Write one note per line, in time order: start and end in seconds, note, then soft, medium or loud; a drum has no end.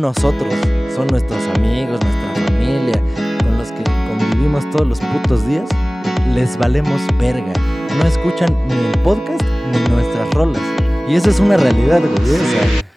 0.16 0.48 E3 medium
0.16 0.48 G#3 medium
0.16 0.49 C#4 medium
0.16 0.49 E4 medium
0.16 kick loud
0.50 1.29 E3 medium
0.50 1.29 G#3 medium
0.50 1.30 C#4 medium
0.50 1.30 E4 medium
0.63 kick loud
1.09 kick loud
1.31 1.98 E3 medium
1.31 1.98 G#3 medium
1.31 1.99 C#4 medium
1.31 1.99 E4 medium
1.55 kick loud
2.01 2.33 E3 medium
2.01 2.33 G#3 medium
2.01 2.33 C#4 medium
2.01 2.33 E4 medium
2.01 kick loud
2.35 3.13 E3 medium
2.35 3.14 G#3 medium
2.35 3.14 C#4 medium
2.35 3.15 E4 medium
2.47 kick loud
2.94 kick loud
3.16 3.83 E3 medium
3.16 3.83 G#3 medium
3.16 3.83 C#4 medium
3.16 3.84 E4 medium
3.40 kick loud
3.85 4.17 F#3 medium
3.85 4.18 A3 medium
3.85 4.18 C#4 medium
3.85 4.18 F#4 medium
3.85 kick loud
4.19 4.98 F#3 medium
4.19 4.98 A3 medium
4.19 4.99 C#4 medium
4.19 4.99 F#4 loud
4.32 kick loud
4.78 kick loud
5.00 5.67 F#3 medium
5.00 5.68 A3 medium
5.00 5.68 C#4 medium
5.00 5.68 F#4 medium
5.24 kick loud
5.70 6.02 F#3 medium
5.70 6.02 A3 medium
5.70 6.02 C#4 medium
5.70 6.03 F#4 medium
5.70 kick loud
6.04 6.83 F#3 medium
6.04 6.83 A3 medium
6.04 6.83 C#4 medium
6.04 6.84 F#4 medium
6.17 kick loud
6.63 kick loud
6.85 7.52 F#3 medium
6.85 7.52 A3 medium
6.85 7.53 C#4 medium
6.85 7.53 F#4 medium
7.09 kick loud
7.55 7.87 E3 medium
7.55 7.87 A3 medium
7.55 7.87 C#4 medium
7.55 7.87 E4 medium
7.55 kick loud
7.89 8.67 E3 medium
7.89 8.68 A3 medium
7.89 8.68 C#4 medium
7.89 8.68 E4 medium
8.01 kick loud
8.47 kick loud
8.69 9.36 E3 medium
8.69 9.37 A3 medium
8.69 9.37 C#4 medium
8.69 9.38 E4 medium
8.94 kick loud
9.39 9.71 E3 medium
9.39 9.72 A3 medium
9.39 9.72 C#4 medium
9.39 9.72 E4 medium
9.39 kick loud
9.73 10.52 E3 medium
9.73 10.52 A3 medium
9.73 10.53 C#4 medium
9.73 10.53 E4 loud
9.86 kick loud
10.32 kick loud
10.54 11.21 E3 medium
10.54 11.21 A3 medium
10.54 11.22 C#4 medium
10.54 11.22 E4 medium
10.78 kick loud
11.24 11.56 D#3 medium
11.24 11.56 F#3 medium
11.24 11.56 B3 medium
11.24 11.57 D#4 medium
11.24 kick loud
11.24 riser medium
11.58 12.36 D#3 medium
11.58 12.37 F#3 medium
11.58 12.37 B3 medium
11.58 12.38 D#4 loud
11.71 kick loud
12.17 kick loud
12.38 12.81 D#3 medium
12.38 12.81 F#3 medium
12.38 12.81 B3 medium
12.38 12.81 D#4 medium
12.63 kick loud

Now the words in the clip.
nosotros son nuestros amigos, nuestra familia, con los que convivimos todos los putos días, les valemos verga. No escuchan ni el podcast ni nuestras rolas. Y eso es una realidad, güey. ¿eh? O sí, sea,